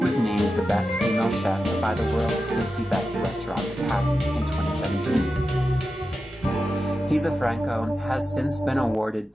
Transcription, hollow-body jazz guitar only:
X:1
M:4/4
L:1/8
Q:"Swing" 1/4=188
K:Gm
V:1 name="Hollow-body jazz guitar"
z6 z [G,B,FA] | z6 z [G,B,FA] | z3 [G,B,FA] z3 [E,B,D] | z6 z [D,B,C^F] |
z8 | [G,B,FA]8- | [G,B,FA]8 |]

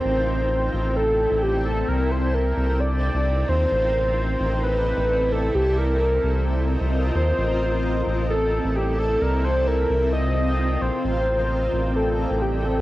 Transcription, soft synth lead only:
X:1
M:4/4
L:1/8
Q:1/4=131
K:Aphr
V:1 name="Soft synth lead"
c4 A2 G A | B c B2 d3 c- | c4 =B3 A | G B4 z2 c- |
c4 A2 G A | B c B2 _e3 c- | c4 A2 G A |]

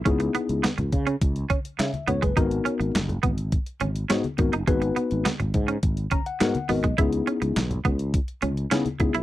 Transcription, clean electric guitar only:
X:1
M:4/4
L:1/16
Q:1/4=104
K:C#dor
V:1 name="Clean electric guitar"
C z B, z B, z2 C z2 C z3 B, G, | D z C z3 B, z3 C z C z2 D | G, z B, z B, z2 C z2 C z3 B, G, | E z C z3 B, z3 C z C z2 E |]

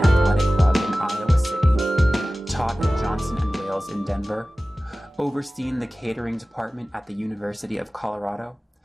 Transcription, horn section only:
X:1
M:4/4
L:1/16
Q:"Swing 16ths" 1/4=86
K:Gmix
V:1 name="Horn section"
[A,DFA]2 z12 z2 | [A,D^FA]3 z12 z | [A,DFA]2 z12 z2 |]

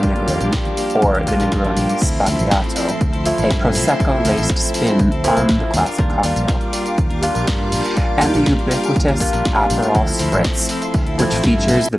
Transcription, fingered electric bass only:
X:1
M:4/4
L:1/16
Q:1/4=121
K:Dm
V:1 name="Fingered electric bass" clef=bass
z2 _E,, B,,, z4 E,,2 z B,,, B,,, z B,,, z | D,, z D,, A,,, z4 D,,2 z A,,, G,,2 C,, z | z2 D,, A,,, z4 D,,2 z C,, A,,, z _E,, z | _E,, z E,, B,,, z4 E,,2 z B,,, G,,2 B,,, z |
z2 _E,, B,,, z4 E,,2 z B,,, B,,, z B,,, z | D,, z D,, A,,, z4 D,,2 z A,,, G,,2 C,, z |]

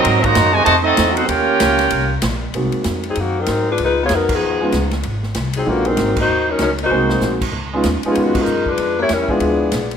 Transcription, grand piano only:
X:1
M:4/4
L:1/8
Q:"Swing" 1/4=192
K:Ebmix
V:1 name="Grand piano"
z8 | z8 | [K:Abmix] [A,B,CEG]3 z4 z | z4 z [A,_CDEF] z2 |
z4 [=G,=A,_C=DF] [_A,B,=CE_G]2 z | z4 [A,B,CEG]3 z | z [A,_CDEF] z [A,CDEF]3 z2 | z3 [A,=B,=D_F=F]3 z2 |]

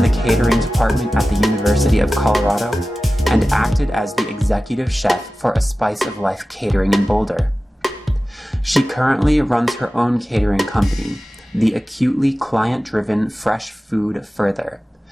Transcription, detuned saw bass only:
X:1
M:4/4
L:1/16
Q:"Swing 16ths" 1/4=131
K:Db
V:1 name="Detuned saw bass" clef=bass
=A,,, z A,,,2 =E,,, z2 ^C,, z C,,2 A,,, z2 D,,2- | D,,2 D,,2 A,,, z2 F,, z3 D,,4 A,,, | z16 | z16 |
z16 | z16 | z16 | z16 |]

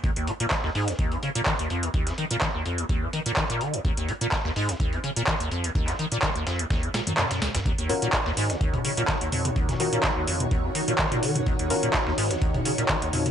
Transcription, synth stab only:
X:1
M:4/4
L:1/8
Q:"Swing 16ths" 1/4=126
K:Ebm
V:1 name="Synth stab"
z8 | z8 | z8 | z8 |
z [DFGB] z6 | z [DFGB] z6 | z [DFGB] z6 |]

